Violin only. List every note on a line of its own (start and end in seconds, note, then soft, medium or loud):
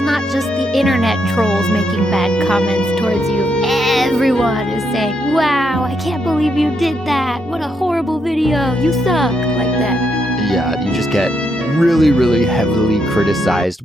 0.00 0.43 C#5 medium
0.41 0.81 D#5 medium
0.82 1.97 C#5 medium
1.99 3.15 B4 medium
3.14 4.37 A#4 medium
4.36 5.73 G#4 medium
5.72 8.01 F#4 soft
8.44 9.32 B4 medium
9.30 9.75 D#5 medium
9.73 10.51 G#5 medium
10.49 10.87 F#5 soft
10.88 11.62 E5 medium
11.61 11.97 C#5 soft
11.95 13.00 B4 medium
13.01 13.64 C#5 medium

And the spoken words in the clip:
not just the internet trolls making bad comments towards you. Everyone is saying, wow, I can't believe you did that. What a horrible video. You suck. Like that. Yeah, you just get really, really heavily criticized